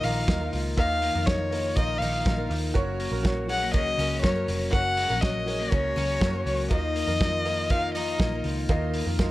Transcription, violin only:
0, 0, Header, 1, 2, 480
1, 0, Start_track
1, 0, Key_signature, -6, "minor"
1, 0, Tempo, 495050
1, 747, Time_signature, 4, 2, 24, 8
1, 9019, End_track
2, 0, Start_track
2, 0, Title_t, "Violin"
2, 0, Program_c, 0, 40
2, 34, Note_on_c, 0, 77, 90
2, 511, Note_off_c, 0, 77, 0
2, 758, Note_on_c, 0, 77, 115
2, 1222, Note_on_c, 0, 73, 97
2, 1236, Note_off_c, 0, 77, 0
2, 1705, Note_on_c, 0, 75, 109
2, 1719, Note_off_c, 0, 73, 0
2, 1926, Note_on_c, 0, 77, 93
2, 1940, Note_off_c, 0, 75, 0
2, 2417, Note_off_c, 0, 77, 0
2, 3398, Note_on_c, 0, 78, 100
2, 3616, Note_off_c, 0, 78, 0
2, 3630, Note_on_c, 0, 75, 114
2, 4075, Note_off_c, 0, 75, 0
2, 4095, Note_on_c, 0, 73, 90
2, 4436, Note_off_c, 0, 73, 0
2, 4572, Note_on_c, 0, 78, 108
2, 5053, Note_on_c, 0, 75, 92
2, 5068, Note_off_c, 0, 78, 0
2, 5536, Note_on_c, 0, 73, 104
2, 5551, Note_off_c, 0, 75, 0
2, 6255, Note_off_c, 0, 73, 0
2, 6261, Note_on_c, 0, 73, 74
2, 6488, Note_off_c, 0, 73, 0
2, 6509, Note_on_c, 0, 75, 110
2, 7471, Note_on_c, 0, 77, 106
2, 7486, Note_off_c, 0, 75, 0
2, 7700, Note_off_c, 0, 77, 0
2, 7706, Note_on_c, 0, 75, 81
2, 8154, Note_off_c, 0, 75, 0
2, 9019, End_track
0, 0, End_of_file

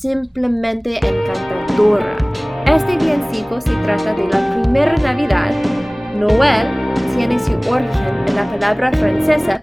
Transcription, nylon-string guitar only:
0, 0, Header, 1, 2, 480
1, 0, Start_track
1, 0, Tempo, 659341
1, 745, Time_signature, 4, 2, 24, 8
1, 6957, End_track
2, 0, Start_track
2, 0, Title_t, "Nylon-string guitar"
2, 0, Program_c, 0, 24
2, 749, Note_on_c, 0, 70, 101
2, 963, Note_off_c, 0, 70, 0
2, 982, Note_on_c, 0, 67, 71
2, 1435, Note_off_c, 0, 67, 0
2, 1456, Note_on_c, 0, 69, 75
2, 1911, Note_off_c, 0, 69, 0
2, 1948, Note_on_c, 0, 67, 81
2, 2296, Note_off_c, 0, 67, 0
2, 2669, Note_on_c, 0, 63, 105
2, 3017, Note_off_c, 0, 63, 0
2, 3037, Note_on_c, 0, 65, 76
2, 3134, Note_off_c, 0, 65, 0
2, 3160, Note_on_c, 0, 67, 74
2, 3503, Note_off_c, 0, 67, 0
2, 3519, Note_on_c, 0, 65, 75
2, 3845, Note_off_c, 0, 65, 0
2, 3868, Note_on_c, 0, 62, 70
2, 4216, Note_off_c, 0, 62, 0
2, 4576, Note_on_c, 0, 70, 105
2, 4796, Note_off_c, 0, 70, 0
2, 4810, Note_on_c, 0, 67, 72
2, 5269, Note_off_c, 0, 67, 0
2, 5317, Note_on_c, 0, 69, 79
2, 5763, Note_off_c, 0, 69, 0
2, 5788, Note_on_c, 0, 67, 84
2, 6136, Note_off_c, 0, 67, 0
2, 6496, Note_on_c, 0, 63, 103
2, 6850, Note_off_c, 0, 63, 0
2, 6869, Note_on_c, 0, 65, 72
2, 6957, Note_off_c, 0, 65, 0
2, 6957, End_track
0, 0, End_of_file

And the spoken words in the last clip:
simplemente encantadora. Este villancico se trata de la primera Navidad. Noel tiene su origen en la palabra francesa